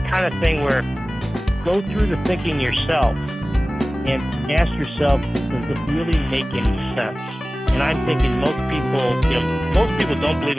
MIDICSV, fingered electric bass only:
0, 0, Header, 1, 2, 480
1, 0, Start_track
1, 0, Tempo, 516351
1, 1377, Time_signature, 6, 3, 24, 8
1, 9788, End_track
2, 0, Start_track
2, 0, Title_t, "Fingered electric bass"
2, 0, Program_c, 0, 33
2, 0, Note_on_c, 0, 36, 81
2, 148, Note_off_c, 0, 36, 0
2, 305, Note_on_c, 0, 43, 76
2, 510, Note_off_c, 0, 43, 0
2, 539, Note_on_c, 0, 36, 72
2, 901, Note_off_c, 0, 36, 0
2, 901, Note_on_c, 0, 33, 70
2, 1107, Note_off_c, 0, 33, 0
2, 1135, Note_on_c, 0, 33, 79
2, 1240, Note_off_c, 0, 33, 0
2, 1373, Note_on_c, 0, 31, 79
2, 1582, Note_off_c, 0, 31, 0
2, 1738, Note_on_c, 0, 38, 78
2, 1945, Note_off_c, 0, 38, 0
2, 1980, Note_on_c, 0, 31, 69
2, 2347, Note_off_c, 0, 31, 0
2, 2347, Note_on_c, 0, 30, 73
2, 2550, Note_off_c, 0, 30, 0
2, 2579, Note_on_c, 0, 31, 74
2, 2682, Note_off_c, 0, 31, 0
2, 2818, Note_on_c, 0, 38, 78
2, 3025, Note_off_c, 0, 38, 0
2, 3173, Note_on_c, 0, 33, 80
2, 3382, Note_off_c, 0, 33, 0
2, 3424, Note_on_c, 0, 38, 73
2, 3770, Note_on_c, 0, 36, 71
2, 3784, Note_off_c, 0, 38, 0
2, 3981, Note_off_c, 0, 36, 0
2, 4020, Note_on_c, 0, 38, 83
2, 4123, Note_off_c, 0, 38, 0
2, 4258, Note_on_c, 0, 34, 87
2, 4466, Note_off_c, 0, 34, 0
2, 4626, Note_on_c, 0, 41, 84
2, 4830, Note_off_c, 0, 41, 0
2, 4865, Note_on_c, 0, 34, 74
2, 5216, Note_off_c, 0, 34, 0
2, 5216, Note_on_c, 0, 33, 74
2, 5425, Note_off_c, 0, 33, 0
2, 5456, Note_on_c, 0, 34, 86
2, 5561, Note_off_c, 0, 34, 0
2, 5696, Note_on_c, 0, 36, 78
2, 5905, Note_off_c, 0, 36, 0
2, 6068, Note_on_c, 0, 43, 76
2, 6272, Note_off_c, 0, 43, 0
2, 6309, Note_on_c, 0, 36, 66
2, 6408, Note_off_c, 0, 36, 0
2, 7143, Note_on_c, 0, 36, 90
2, 7453, Note_off_c, 0, 36, 0
2, 7497, Note_on_c, 0, 48, 82
2, 7602, Note_off_c, 0, 48, 0
2, 7732, Note_on_c, 0, 36, 74
2, 7839, Note_off_c, 0, 36, 0
2, 7972, Note_on_c, 0, 36, 84
2, 8183, Note_off_c, 0, 36, 0
2, 8206, Note_on_c, 0, 48, 75
2, 8420, Note_off_c, 0, 48, 0
2, 8449, Note_on_c, 0, 48, 73
2, 8557, Note_off_c, 0, 48, 0
2, 8580, Note_on_c, 0, 40, 104
2, 8892, Note_off_c, 0, 40, 0
2, 8929, Note_on_c, 0, 40, 85
2, 9142, Note_off_c, 0, 40, 0
2, 9172, Note_on_c, 0, 35, 79
2, 9417, Note_off_c, 0, 35, 0
2, 9417, Note_on_c, 0, 40, 77
2, 9522, Note_off_c, 0, 40, 0
2, 9540, Note_on_c, 0, 40, 77
2, 9644, Note_off_c, 0, 40, 0
2, 9788, End_track
0, 0, End_of_file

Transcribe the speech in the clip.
kind of thing where go through the thinking yourself and ask yourself, does it really make any sense? And I'm thinking most people, you know, most people don't believe